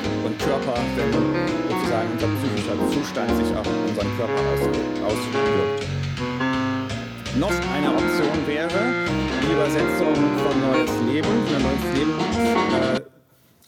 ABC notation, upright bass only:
X:1
M:3/4
L:1/8
Q:"Swing" 1/4=166
K:Abmix
V:1 name="Upright bass" clef=bass
A,,2 E,,2 C,,2 | D,,2 _C,,2 A,,,2 | A,,2 G,,2 F,,2 | E,,2 B,,2 A,,2 |
D,,2 _C,,2 =A,,,2 | A,,,2 G,,,2 F,,,2 | A,,,2 B,,,2 C,,2 | F,, z E,,2 F,,2 |
B,,,2 C,, z D,,2 | E,,2 C,,2 B,,,2 | A,,,2 C,,2 =D,,2 | E,,2 F,,2 G,, z |]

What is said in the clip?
und Körper, wenn sozusagen unser psychischer Zustand sich auf unseren Körper auswirkt. Noch eine Option wäre, die Übersetzung von Neues Leben, eine Neues Leben äh,